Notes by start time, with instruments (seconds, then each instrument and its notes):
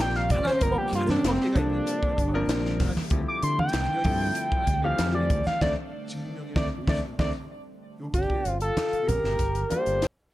Already playing: analog synth pad C3 G3 A#3 F4, grand piano F3 A#3 C4 D4 G4
0.00 fingered electric bass A#1, analog synth lead G5, snare
0.15 analog synth lead F5, snare
0.30 fingered electric bass G1, analog synth lead D5, kick, closed hi-hat, low conga
0.45 analog synth lead C5, muted fingered electric bass stroke, snare, high conga
0.61 fingered electric bass G1, grand piano F3 A#3 C4 D4 A#4, analog synth pad G4, analog synth lead A#4, kick, closed hi-hat
0.78 analog synth lead G4
0.92 fingered electric bass G2, analog synth lead F4, closed hi-hat
1.09 analog synth lead D4, snare, high conga
1.24 fingered electric bass F1, analog synth lead C4, snare, closed hi-hat
1.41 snare
1.55 fingered electric bass C2, grand piano F3 A#3 C4 D4 A4, analog synth lead D4, kick, closed hi-hat, high conga, low conga
1.87 closed hi-hat
2.03 kick
2.18 fingered electric bass G1, kick, closed hi-hat
2.34 grand piano F3 A#3 C4 D4 A#4
2.48 fingered electric bass A#1, snare, closed hi-hat
2.65 snare
2.80 fingered electric bass G1, kick, snare, open hi-hat, low conga
2.95 muted fingered electric bass stroke, snare, high conga
3.10 fingered electric bass D2, analog synth pad D3 A3 C4 D4, grand piano F3 A3 C4 E4 G4, kick, closed hi-hat
3.28 analog synth lead D6
3.43 fingered electric bass D3, analog synth lead C6, closed hi-hat
3.59 analog synth lead G5, high conga
3.73 fingered electric bass C2, snare, closed hi-hat
4.04 fingered electric bass G2, grand piano F3 A3 C4 E4 A4, kick, open hi-hat, high conga, low conga
4.35 closed hi-hat
4.52 kick
4.67 fingered electric bass D2, kick, closed hi-hat
4.84 grand piano E3 F3 A3 C4 G4, analog synth lead F5
4.99 fingered electric bass F2, snare, closed hi-hat
5.15 analog synth lead D5
5.30 fingered electric bass D2, kick, closed hi-hat, low conga
5.46 analog synth lead F5, muted fingered electric bass stroke, snare, high conga
5.61 fingered electric bass D2, grand piano A3 C4 D4, analog synth pad D4, analog synth lead D5, kick, snare, high conga
6.56 fingered electric bass D2, grand piano A3 C4 D4, analog synth lead D5, kick, snare, high conga
6.87 fingered electric bass D2, grand piano A3 C4 D4, analog synth lead D5, kick, snare, high conga
7.19 fingered electric bass D2, grand piano A3 C4 D4, analog synth lead D5, kick, snare, high conga
8.13 fingered electric bass G1, flute D4, analog synth lead G4, kick, closed hi-hat
8.29 muted fingered electric bass stroke, kick
8.45 fingered electric bass G1, closed hi-hat
8.61 flute F4, analog synth lead A4, closed hi-hat
8.77 snare, closed hi-hat, high conga
8.93 muted fingered electric bass stroke, closed hi-hat
9.08 fingered electric bass A#1, flute G4, analog synth lead A#4, closed hi-hat, high conga, low conga
9.24 fingered electric bass G1, snare
9.39 fingered electric bass G1, kick, closed hi-hat
9.55 closed hi-hat
9.70 grand piano G3 A#3 D4 F4 A4, flute G4, analog synth lead C5, closed hi-hat, high conga
9.86 fingered electric bass G1, closed hi-hat
10.02 snare, closed hi-hat